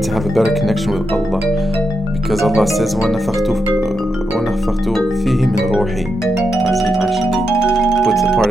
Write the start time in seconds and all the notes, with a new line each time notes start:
Already playing: G2 E4 A4 C5
0.12 D3
0.29 G3
0.45 D3 A#4 D5
0.61 G3
0.77 E4
0.92 F4
1.09 E4 A#4 E5
1.25 G3
1.42 D3 A#4 D5
1.57 G3
1.74 D3 A#4 E5
1.91 G3
2.07 D3
2.23 E4
2.39 D#3 C#5 F5
2.54 G3 A#4 C#5
2.70 D#4 C5 D#5
2.87 G3
3.02 D#4 A#4 C#5
3.18 G3
3.34 D#4 G#4 C5
3.50 G3
3.66 D#4 G4 C5
3.83 G3
3.99 D#4
4.14 F4
4.31 D#4 A#4 C#5
4.46 G3
4.63 D#4
4.79 G3
4.95 D#4 G4 A#4
5.11 G3
5.27 D#4
5.43 G3
5.58 G#2 A#4 C#5
5.74 F#4
5.89 F#3
6.06 A#3
6.22 F#3 A#4 D#5
6.37 A#3 C#5 F5
6.53 F#3 D#5 F#5
6.60 D#5 F#5
6.66 F#4 D#5 F#5
6.73 D#5 F#5
6.80 D#5 F#5
6.85 F#3 D#5 F#5
6.94 D#5 F#5
7.01 F#4 D#5 F#5
7.08 D#5 F#5
7.15 A#3 D#5 F#5
7.21 D#5 F#5
7.33 C4 F#5 A#5
7.48 A#3 D#5 G#5
7.55 D#5 G#5
7.62 F#4 D#5 G#5
7.69 D#5 G#5
7.75 D#5 G#5
7.80 A#3 D#5 G#5
7.89 D#5 G#5
7.95 F#4 D#5 G#5
8.03 D#5 G#5
8.10 F#3 D#5 G#5
8.16 D#5 G#5
8.23 D#5 G#5
8.28 F#4 D#5
8.33 G#5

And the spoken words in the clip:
to have a better connection with Allah because Allah says وَنَفَخْتُ فِيهِ مِنْ رُوحِي as he actually puts a part